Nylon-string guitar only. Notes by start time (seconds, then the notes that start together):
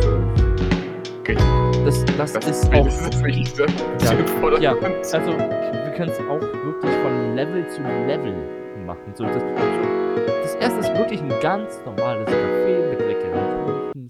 0.05 G#4
0.39 F#4
1.28 G#4
1.40 B4
4.13 G#4
4.36 F#4
4.71 A#4
4.82 C#5
5.31 D#5
5.39 E5
5.51 D#5
5.73 D#5
6.08 C#5
6.19 F#4
6.41 G#4
6.53 F#4
9.61 G#4
9.83 F#4
10.17 A#4
10.27 C#5
10.83 E5
10.95 D#5
11.30 C#5
11.98 C#5
12.32 B4
12.99 A#4
13.68 G#4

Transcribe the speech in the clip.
wohlfühlen. Richtig. Das, das, Das ist auch das, ist das Wichtigste. Das Ja. Ja, also wir können es auch wirklich von Level zu Level machen. So das, so, das erste ist wirklich ein ganz normales Café mit leckeren Kuchen,